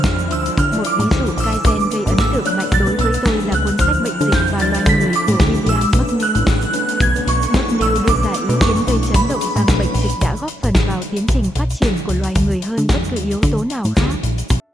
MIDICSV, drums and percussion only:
0, 0, Header, 1, 2, 480
1, 0, Start_track
1, 0, Tempo, 535714
1, 1475, Time_signature, 4, 2, 24, 8
1, 13082, End_track
2, 0, Start_track
2, 0, Title_t, "Drums"
2, 33, Note_on_c, 9, 82, 71
2, 35, Note_on_c, 9, 36, 120
2, 35, Note_on_c, 9, 38, 112
2, 122, Note_off_c, 9, 82, 0
2, 125, Note_off_c, 9, 36, 0
2, 125, Note_off_c, 9, 38, 0
2, 170, Note_on_c, 9, 82, 57
2, 259, Note_off_c, 9, 82, 0
2, 277, Note_on_c, 9, 42, 71
2, 366, Note_off_c, 9, 42, 0
2, 409, Note_on_c, 9, 82, 53
2, 410, Note_on_c, 9, 42, 54
2, 498, Note_off_c, 9, 82, 0
2, 500, Note_off_c, 9, 42, 0
2, 515, Note_on_c, 9, 36, 107
2, 517, Note_on_c, 9, 42, 89
2, 518, Note_on_c, 9, 82, 62
2, 605, Note_off_c, 9, 36, 0
2, 607, Note_off_c, 9, 42, 0
2, 607, Note_off_c, 9, 82, 0
2, 650, Note_on_c, 9, 82, 57
2, 657, Note_on_c, 9, 42, 35
2, 739, Note_off_c, 9, 82, 0
2, 746, Note_off_c, 9, 42, 0
2, 754, Note_on_c, 9, 82, 65
2, 758, Note_on_c, 9, 42, 80
2, 844, Note_off_c, 9, 82, 0
2, 848, Note_off_c, 9, 42, 0
2, 894, Note_on_c, 9, 82, 55
2, 895, Note_on_c, 9, 42, 47
2, 983, Note_off_c, 9, 82, 0
2, 984, Note_off_c, 9, 42, 0
2, 997, Note_on_c, 9, 38, 120
2, 998, Note_on_c, 9, 36, 127
2, 1000, Note_on_c, 9, 82, 69
2, 1087, Note_off_c, 9, 36, 0
2, 1087, Note_off_c, 9, 38, 0
2, 1090, Note_off_c, 9, 82, 0
2, 1132, Note_on_c, 9, 42, 31
2, 1132, Note_on_c, 9, 82, 55
2, 1221, Note_off_c, 9, 82, 0
2, 1222, Note_off_c, 9, 42, 0
2, 1234, Note_on_c, 9, 46, 70
2, 1239, Note_on_c, 9, 82, 54
2, 1323, Note_off_c, 9, 46, 0
2, 1328, Note_off_c, 9, 82, 0
2, 1366, Note_on_c, 9, 42, 58
2, 1375, Note_on_c, 9, 82, 55
2, 1456, Note_off_c, 9, 42, 0
2, 1464, Note_off_c, 9, 82, 0
2, 1473, Note_on_c, 9, 82, 81
2, 1476, Note_on_c, 9, 42, 101
2, 1477, Note_on_c, 9, 36, 108
2, 1563, Note_off_c, 9, 82, 0
2, 1566, Note_off_c, 9, 36, 0
2, 1566, Note_off_c, 9, 42, 0
2, 1611, Note_on_c, 9, 82, 50
2, 1701, Note_off_c, 9, 82, 0
2, 1712, Note_on_c, 9, 82, 61
2, 1715, Note_on_c, 9, 42, 57
2, 1801, Note_off_c, 9, 82, 0
2, 1805, Note_off_c, 9, 42, 0
2, 1854, Note_on_c, 9, 82, 64
2, 1855, Note_on_c, 9, 42, 45
2, 1944, Note_off_c, 9, 82, 0
2, 1945, Note_off_c, 9, 42, 0
2, 1955, Note_on_c, 9, 82, 67
2, 1957, Note_on_c, 9, 36, 127
2, 1958, Note_on_c, 9, 38, 109
2, 2045, Note_off_c, 9, 82, 0
2, 2047, Note_off_c, 9, 36, 0
2, 2047, Note_off_c, 9, 38, 0
2, 2091, Note_on_c, 9, 82, 51
2, 2180, Note_off_c, 9, 82, 0
2, 2195, Note_on_c, 9, 82, 70
2, 2200, Note_on_c, 9, 42, 67
2, 2285, Note_off_c, 9, 82, 0
2, 2289, Note_off_c, 9, 42, 0
2, 2328, Note_on_c, 9, 82, 54
2, 2331, Note_on_c, 9, 42, 59
2, 2418, Note_off_c, 9, 82, 0
2, 2420, Note_off_c, 9, 42, 0
2, 2432, Note_on_c, 9, 82, 67
2, 2436, Note_on_c, 9, 36, 115
2, 2437, Note_on_c, 9, 42, 85
2, 2522, Note_off_c, 9, 82, 0
2, 2526, Note_off_c, 9, 36, 0
2, 2527, Note_off_c, 9, 42, 0
2, 2565, Note_on_c, 9, 82, 51
2, 2654, Note_off_c, 9, 82, 0
2, 2677, Note_on_c, 9, 42, 70
2, 2766, Note_off_c, 9, 42, 0
2, 2804, Note_on_c, 9, 82, 53
2, 2813, Note_on_c, 9, 42, 51
2, 2893, Note_off_c, 9, 82, 0
2, 2903, Note_off_c, 9, 42, 0
2, 2915, Note_on_c, 9, 82, 72
2, 2918, Note_on_c, 9, 36, 126
2, 2918, Note_on_c, 9, 38, 118
2, 3005, Note_off_c, 9, 82, 0
2, 3008, Note_off_c, 9, 36, 0
2, 3008, Note_off_c, 9, 38, 0
2, 3044, Note_on_c, 9, 82, 53
2, 3133, Note_off_c, 9, 82, 0
2, 3155, Note_on_c, 9, 42, 73
2, 3245, Note_off_c, 9, 42, 0
2, 3287, Note_on_c, 9, 42, 52
2, 3287, Note_on_c, 9, 82, 49
2, 3376, Note_off_c, 9, 42, 0
2, 3376, Note_off_c, 9, 82, 0
2, 3389, Note_on_c, 9, 82, 79
2, 3396, Note_on_c, 9, 36, 105
2, 3397, Note_on_c, 9, 42, 103
2, 3478, Note_off_c, 9, 82, 0
2, 3486, Note_off_c, 9, 36, 0
2, 3486, Note_off_c, 9, 42, 0
2, 3523, Note_on_c, 9, 82, 45
2, 3612, Note_off_c, 9, 82, 0
2, 3627, Note_on_c, 9, 82, 62
2, 3635, Note_on_c, 9, 42, 64
2, 3717, Note_off_c, 9, 82, 0
2, 3725, Note_off_c, 9, 42, 0
2, 3768, Note_on_c, 9, 82, 65
2, 3773, Note_on_c, 9, 42, 44
2, 3858, Note_off_c, 9, 82, 0
2, 3862, Note_off_c, 9, 42, 0
2, 3871, Note_on_c, 9, 82, 65
2, 3873, Note_on_c, 9, 38, 110
2, 3876, Note_on_c, 9, 36, 127
2, 3961, Note_off_c, 9, 82, 0
2, 3963, Note_off_c, 9, 38, 0
2, 3966, Note_off_c, 9, 36, 0
2, 4006, Note_on_c, 9, 82, 50
2, 4014, Note_on_c, 9, 42, 36
2, 4096, Note_off_c, 9, 82, 0
2, 4103, Note_off_c, 9, 42, 0
2, 4110, Note_on_c, 9, 82, 64
2, 4119, Note_on_c, 9, 42, 71
2, 4199, Note_off_c, 9, 82, 0
2, 4209, Note_off_c, 9, 42, 0
2, 4246, Note_on_c, 9, 82, 51
2, 4252, Note_on_c, 9, 42, 56
2, 4335, Note_off_c, 9, 82, 0
2, 4341, Note_off_c, 9, 42, 0
2, 4351, Note_on_c, 9, 82, 64
2, 4357, Note_on_c, 9, 36, 127
2, 4358, Note_on_c, 9, 42, 94
2, 4441, Note_off_c, 9, 82, 0
2, 4446, Note_off_c, 9, 36, 0
2, 4447, Note_off_c, 9, 42, 0
2, 4485, Note_on_c, 9, 82, 55
2, 4575, Note_off_c, 9, 82, 0
2, 4596, Note_on_c, 9, 42, 74
2, 4686, Note_off_c, 9, 42, 0
2, 4724, Note_on_c, 9, 82, 60
2, 4731, Note_on_c, 9, 42, 54
2, 4813, Note_off_c, 9, 82, 0
2, 4821, Note_off_c, 9, 42, 0
2, 4835, Note_on_c, 9, 38, 119
2, 4837, Note_on_c, 9, 82, 62
2, 4838, Note_on_c, 9, 36, 121
2, 4925, Note_off_c, 9, 38, 0
2, 4927, Note_off_c, 9, 36, 0
2, 4927, Note_off_c, 9, 82, 0
2, 4970, Note_on_c, 9, 82, 52
2, 4973, Note_on_c, 9, 42, 33
2, 5059, Note_off_c, 9, 82, 0
2, 5062, Note_off_c, 9, 42, 0
2, 5076, Note_on_c, 9, 42, 67
2, 5166, Note_off_c, 9, 42, 0
2, 5207, Note_on_c, 9, 42, 51
2, 5211, Note_on_c, 9, 82, 49
2, 5297, Note_off_c, 9, 42, 0
2, 5301, Note_off_c, 9, 82, 0
2, 5313, Note_on_c, 9, 42, 102
2, 5313, Note_on_c, 9, 82, 76
2, 5316, Note_on_c, 9, 36, 111
2, 5402, Note_off_c, 9, 42, 0
2, 5403, Note_off_c, 9, 82, 0
2, 5405, Note_off_c, 9, 36, 0
2, 5448, Note_on_c, 9, 82, 47
2, 5455, Note_on_c, 9, 42, 36
2, 5538, Note_off_c, 9, 82, 0
2, 5544, Note_off_c, 9, 42, 0
2, 5553, Note_on_c, 9, 82, 58
2, 5554, Note_on_c, 9, 42, 60
2, 5642, Note_off_c, 9, 82, 0
2, 5643, Note_off_c, 9, 42, 0
2, 5690, Note_on_c, 9, 42, 45
2, 5696, Note_on_c, 9, 82, 55
2, 5779, Note_off_c, 9, 42, 0
2, 5786, Note_off_c, 9, 82, 0
2, 5794, Note_on_c, 9, 38, 117
2, 5796, Note_on_c, 9, 36, 121
2, 5798, Note_on_c, 9, 82, 68
2, 5884, Note_off_c, 9, 38, 0
2, 5885, Note_off_c, 9, 36, 0
2, 5888, Note_off_c, 9, 82, 0
2, 5927, Note_on_c, 9, 82, 55
2, 5936, Note_on_c, 9, 42, 37
2, 6017, Note_off_c, 9, 82, 0
2, 6026, Note_off_c, 9, 42, 0
2, 6034, Note_on_c, 9, 82, 58
2, 6035, Note_on_c, 9, 42, 65
2, 6123, Note_off_c, 9, 82, 0
2, 6125, Note_off_c, 9, 42, 0
2, 6170, Note_on_c, 9, 42, 55
2, 6173, Note_on_c, 9, 82, 52
2, 6260, Note_off_c, 9, 42, 0
2, 6262, Note_off_c, 9, 82, 0
2, 6274, Note_on_c, 9, 82, 64
2, 6276, Note_on_c, 9, 36, 119
2, 6278, Note_on_c, 9, 42, 88
2, 6363, Note_off_c, 9, 82, 0
2, 6366, Note_off_c, 9, 36, 0
2, 6368, Note_off_c, 9, 42, 0
2, 6407, Note_on_c, 9, 82, 49
2, 6417, Note_on_c, 9, 42, 36
2, 6496, Note_off_c, 9, 82, 0
2, 6507, Note_off_c, 9, 42, 0
2, 6519, Note_on_c, 9, 42, 78
2, 6609, Note_off_c, 9, 42, 0
2, 6648, Note_on_c, 9, 82, 59
2, 6657, Note_on_c, 9, 42, 49
2, 6737, Note_off_c, 9, 82, 0
2, 6746, Note_off_c, 9, 42, 0
2, 6754, Note_on_c, 9, 82, 68
2, 6757, Note_on_c, 9, 38, 117
2, 6758, Note_on_c, 9, 36, 117
2, 6844, Note_off_c, 9, 82, 0
2, 6847, Note_off_c, 9, 38, 0
2, 6848, Note_off_c, 9, 36, 0
2, 6885, Note_on_c, 9, 82, 54
2, 6895, Note_on_c, 9, 42, 35
2, 6975, Note_off_c, 9, 82, 0
2, 6984, Note_off_c, 9, 42, 0
2, 6997, Note_on_c, 9, 42, 73
2, 7087, Note_off_c, 9, 42, 0
2, 7128, Note_on_c, 9, 42, 54
2, 7129, Note_on_c, 9, 82, 56
2, 7218, Note_off_c, 9, 42, 0
2, 7219, Note_off_c, 9, 82, 0
2, 7234, Note_on_c, 9, 82, 69
2, 7236, Note_on_c, 9, 36, 114
2, 7238, Note_on_c, 9, 42, 103
2, 7324, Note_off_c, 9, 82, 0
2, 7326, Note_off_c, 9, 36, 0
2, 7327, Note_off_c, 9, 42, 0
2, 7373, Note_on_c, 9, 82, 49
2, 7375, Note_on_c, 9, 42, 35
2, 7462, Note_off_c, 9, 82, 0
2, 7465, Note_off_c, 9, 42, 0
2, 7472, Note_on_c, 9, 82, 57
2, 7475, Note_on_c, 9, 42, 67
2, 7561, Note_off_c, 9, 82, 0
2, 7565, Note_off_c, 9, 42, 0
2, 7613, Note_on_c, 9, 42, 47
2, 7613, Note_on_c, 9, 82, 57
2, 7702, Note_off_c, 9, 42, 0
2, 7703, Note_off_c, 9, 82, 0
2, 7715, Note_on_c, 9, 36, 126
2, 7715, Note_on_c, 9, 82, 63
2, 7716, Note_on_c, 9, 38, 113
2, 7804, Note_off_c, 9, 36, 0
2, 7805, Note_off_c, 9, 82, 0
2, 7806, Note_off_c, 9, 38, 0
2, 7850, Note_on_c, 9, 82, 53
2, 7856, Note_on_c, 9, 42, 41
2, 7939, Note_off_c, 9, 82, 0
2, 7946, Note_off_c, 9, 42, 0
2, 7953, Note_on_c, 9, 82, 62
2, 7957, Note_on_c, 9, 42, 74
2, 8043, Note_off_c, 9, 82, 0
2, 8046, Note_off_c, 9, 42, 0
2, 8089, Note_on_c, 9, 42, 49
2, 8092, Note_on_c, 9, 82, 54
2, 8179, Note_off_c, 9, 42, 0
2, 8181, Note_off_c, 9, 82, 0
2, 8192, Note_on_c, 9, 42, 101
2, 8193, Note_on_c, 9, 36, 114
2, 8196, Note_on_c, 9, 82, 64
2, 8282, Note_off_c, 9, 42, 0
2, 8283, Note_off_c, 9, 36, 0
2, 8285, Note_off_c, 9, 82, 0
2, 8331, Note_on_c, 9, 82, 50
2, 8334, Note_on_c, 9, 42, 41
2, 8420, Note_off_c, 9, 82, 0
2, 8423, Note_off_c, 9, 42, 0
2, 8433, Note_on_c, 9, 42, 79
2, 8433, Note_on_c, 9, 82, 71
2, 8522, Note_off_c, 9, 82, 0
2, 8523, Note_off_c, 9, 42, 0
2, 8567, Note_on_c, 9, 82, 60
2, 8570, Note_on_c, 9, 42, 48
2, 8657, Note_off_c, 9, 82, 0
2, 8660, Note_off_c, 9, 42, 0
2, 8674, Note_on_c, 9, 38, 112
2, 8676, Note_on_c, 9, 36, 127
2, 8676, Note_on_c, 9, 82, 72
2, 8764, Note_off_c, 9, 38, 0
2, 8765, Note_off_c, 9, 36, 0
2, 8766, Note_off_c, 9, 82, 0
2, 8803, Note_on_c, 9, 82, 52
2, 8809, Note_on_c, 9, 42, 34
2, 8892, Note_off_c, 9, 82, 0
2, 8899, Note_off_c, 9, 42, 0
2, 8910, Note_on_c, 9, 46, 79
2, 8911, Note_on_c, 9, 82, 54
2, 9000, Note_off_c, 9, 46, 0
2, 9001, Note_off_c, 9, 82, 0
2, 9046, Note_on_c, 9, 42, 54
2, 9048, Note_on_c, 9, 82, 55
2, 9135, Note_off_c, 9, 42, 0
2, 9138, Note_off_c, 9, 82, 0
2, 9150, Note_on_c, 9, 82, 63
2, 9151, Note_on_c, 9, 42, 92
2, 9153, Note_on_c, 9, 36, 93
2, 9239, Note_off_c, 9, 82, 0
2, 9241, Note_off_c, 9, 42, 0
2, 9242, Note_off_c, 9, 36, 0
2, 9288, Note_on_c, 9, 82, 43
2, 9377, Note_off_c, 9, 82, 0
2, 9389, Note_on_c, 9, 42, 62
2, 9479, Note_off_c, 9, 42, 0
2, 9529, Note_on_c, 9, 42, 43
2, 9530, Note_on_c, 9, 82, 56
2, 9618, Note_off_c, 9, 42, 0
2, 9619, Note_off_c, 9, 82, 0
2, 9629, Note_on_c, 9, 38, 101
2, 9632, Note_on_c, 9, 36, 117
2, 9633, Note_on_c, 9, 82, 62
2, 9719, Note_off_c, 9, 38, 0
2, 9722, Note_off_c, 9, 36, 0
2, 9723, Note_off_c, 9, 82, 0
2, 9766, Note_on_c, 9, 82, 49
2, 9855, Note_off_c, 9, 82, 0
2, 9872, Note_on_c, 9, 42, 61
2, 9961, Note_off_c, 9, 42, 0
2, 10003, Note_on_c, 9, 42, 49
2, 10008, Note_on_c, 9, 82, 48
2, 10093, Note_off_c, 9, 42, 0
2, 10097, Note_off_c, 9, 82, 0
2, 10109, Note_on_c, 9, 82, 61
2, 10110, Note_on_c, 9, 42, 84
2, 10112, Note_on_c, 9, 36, 102
2, 10199, Note_off_c, 9, 82, 0
2, 10200, Note_off_c, 9, 42, 0
2, 10202, Note_off_c, 9, 36, 0
2, 10245, Note_on_c, 9, 82, 49
2, 10252, Note_on_c, 9, 42, 33
2, 10335, Note_off_c, 9, 82, 0
2, 10341, Note_off_c, 9, 42, 0
2, 10353, Note_on_c, 9, 42, 71
2, 10443, Note_off_c, 9, 42, 0
2, 10485, Note_on_c, 9, 82, 54
2, 10487, Note_on_c, 9, 42, 40
2, 10574, Note_off_c, 9, 82, 0
2, 10576, Note_off_c, 9, 42, 0
2, 10591, Note_on_c, 9, 38, 102
2, 10594, Note_on_c, 9, 36, 116
2, 10594, Note_on_c, 9, 82, 62
2, 10680, Note_off_c, 9, 38, 0
2, 10684, Note_off_c, 9, 36, 0
2, 10684, Note_off_c, 9, 82, 0
2, 10723, Note_on_c, 9, 82, 52
2, 10812, Note_off_c, 9, 82, 0
2, 10832, Note_on_c, 9, 42, 62
2, 10922, Note_off_c, 9, 42, 0
2, 10964, Note_on_c, 9, 42, 55
2, 10970, Note_on_c, 9, 82, 50
2, 11053, Note_off_c, 9, 42, 0
2, 11060, Note_off_c, 9, 82, 0
2, 11070, Note_on_c, 9, 42, 97
2, 11071, Note_on_c, 9, 82, 71
2, 11073, Note_on_c, 9, 36, 94
2, 11159, Note_off_c, 9, 42, 0
2, 11161, Note_off_c, 9, 82, 0
2, 11162, Note_off_c, 9, 36, 0
2, 11208, Note_on_c, 9, 82, 47
2, 11298, Note_off_c, 9, 82, 0
2, 11309, Note_on_c, 9, 42, 59
2, 11399, Note_off_c, 9, 42, 0
2, 11447, Note_on_c, 9, 42, 41
2, 11452, Note_on_c, 9, 82, 51
2, 11536, Note_off_c, 9, 42, 0
2, 11541, Note_off_c, 9, 82, 0
2, 11550, Note_on_c, 9, 38, 103
2, 11552, Note_on_c, 9, 82, 56
2, 11553, Note_on_c, 9, 36, 111
2, 11640, Note_off_c, 9, 38, 0
2, 11642, Note_off_c, 9, 82, 0
2, 11643, Note_off_c, 9, 36, 0
2, 11686, Note_on_c, 9, 82, 48
2, 11776, Note_off_c, 9, 82, 0
2, 11794, Note_on_c, 9, 42, 66
2, 11884, Note_off_c, 9, 42, 0
2, 11925, Note_on_c, 9, 82, 52
2, 11928, Note_on_c, 9, 42, 53
2, 12015, Note_off_c, 9, 82, 0
2, 12018, Note_off_c, 9, 42, 0
2, 12029, Note_on_c, 9, 82, 59
2, 12034, Note_on_c, 9, 36, 105
2, 12034, Note_on_c, 9, 42, 86
2, 12118, Note_off_c, 9, 82, 0
2, 12123, Note_off_c, 9, 36, 0
2, 12124, Note_off_c, 9, 42, 0
2, 12163, Note_on_c, 9, 82, 46
2, 12253, Note_off_c, 9, 82, 0
2, 12276, Note_on_c, 9, 42, 63
2, 12365, Note_off_c, 9, 42, 0
2, 12400, Note_on_c, 9, 82, 45
2, 12411, Note_on_c, 9, 42, 47
2, 12490, Note_off_c, 9, 82, 0
2, 12501, Note_off_c, 9, 42, 0
2, 12511, Note_on_c, 9, 82, 65
2, 12514, Note_on_c, 9, 38, 108
2, 12516, Note_on_c, 9, 36, 118
2, 12600, Note_off_c, 9, 82, 0
2, 12604, Note_off_c, 9, 38, 0
2, 12606, Note_off_c, 9, 36, 0
2, 12640, Note_on_c, 9, 82, 47
2, 12729, Note_off_c, 9, 82, 0
2, 12754, Note_on_c, 9, 42, 65
2, 12843, Note_off_c, 9, 42, 0
2, 12886, Note_on_c, 9, 42, 49
2, 12887, Note_on_c, 9, 82, 52
2, 12976, Note_off_c, 9, 42, 0
2, 12976, Note_off_c, 9, 82, 0
2, 12984, Note_on_c, 9, 82, 73
2, 12995, Note_on_c, 9, 36, 102
2, 12995, Note_on_c, 9, 42, 97
2, 13074, Note_off_c, 9, 82, 0
2, 13082, Note_off_c, 9, 36, 0
2, 13082, Note_off_c, 9, 42, 0
2, 13082, End_track
0, 0, End_of_file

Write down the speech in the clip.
Một ví dụ Kaizen gây ấn tượng mạnh đối với tôi là cuốn sách Bệnh dịch và loài người của William McNeill. McNeil đưa ra ý kiến gây chấn động rằng bệnh dịch đã góp phần vào tiến trình phát triển của loài người hơn bất cứ yếu tố nào khác.